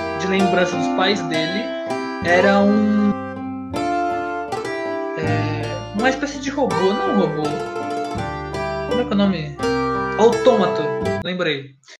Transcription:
Already playing: upright bass F2, accordion E4, twelve-string acoustic guitar G4
0.00 nylon-string guitar A#3
0.36 nylon-string guitar A#3, accordion D4, twelve-string acoustic guitar F4
0.72 upright bass C2, nylon-string guitar C4
1.11 nylon-string guitar C4
1.31 accordion C4, twelve-string acoustic guitar E4
1.49 nylon-string guitar C4
1.86 nylon-string guitar C4, accordion E4, twelve-string acoustic guitar G4
2.22 upright bass G2, nylon-string guitar C4, accordion G4
2.28 twelve-string acoustic guitar C5
2.61 nylon-string guitar C4
2.98 nylon-string guitar C4
3.36 nylon-string guitar C4
3.73 upright bass D2, nylon-string guitar D4, accordion F4, twelve-string acoustic guitar A4
4.11 nylon-string guitar D4
4.48 nylon-string guitar D4, accordion D4
4.52 accordion F4, twelve-string acoustic guitar G4
4.57 twelve-string acoustic guitar A4
4.63 accordion E4, twelve-string acoustic guitar G4
4.85 nylon-string guitar D4
5.22 upright bass A1, accordion D4, nylon-string guitar D4
5.27 twelve-string acoustic guitar F4
5.60 accordion D4, nylon-string guitar D4, twelve-string acoustic guitar F4
5.96 nylon-string guitar D4, accordion F4, twelve-string acoustic guitar A4
6.34 nylon-string guitar D4
6.68 upright bass G1, nylon-string guitar G3, accordion G4, twelve-string acoustic guitar B4
7.06 nylon-string guitar D4
7.26 twelve-string acoustic guitar A4
7.42 accordion F4, nylon-string guitar F4, twelve-string acoustic guitar A4
7.51 twelve-string acoustic guitar A4
7.60 twelve-string acoustic guitar A4
7.66 twelve-string acoustic guitar A4
7.76 twelve-string acoustic guitar A4
7.80 nylon-string guitar D4, twelve-string acoustic guitar A4
7.90 twelve-string acoustic guitar A4
7.97 twelve-string acoustic guitar A4
8.04 accordion F4, twelve-string acoustic guitar A4
8.11 twelve-string acoustic guitar A4
8.15 upright bass D2, accordion D4, nylon-string guitar F4, twelve-string acoustic guitar G4
8.52 nylon-string guitar G3, accordion E4, twelve-string acoustic guitar G4
8.87 nylon-string guitar D4, accordion G4, twelve-string acoustic guitar B4
9.24 nylon-string guitar F4
9.58 upright bass C2, nylon-string guitar C3, accordion G4
9.63 twelve-string acoustic guitar A#4
9.95 nylon-string guitar G3
10.30 accordion E4, nylon-string guitar E4, twelve-string acoustic guitar A4
10.66 nylon-string guitar G3
11.01 upright bass G2, nylon-string guitar E4, accordion E4
11.05 twelve-string acoustic guitar G4

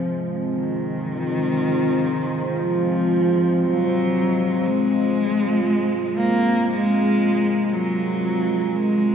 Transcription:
Already playing: ambient pad G#3 C4 F4, synth drone G#3, singing bowl C4 C5
0.08 ambient pad C5
0.53 cello D#3
2.59 cello F3
3.62 cello F#3
4.66 cello G#3
6.17 cello A#3
6.55 ambient pad A#4
6.72 cello G#3
7.73 cello F#3
8.75 cello G#3

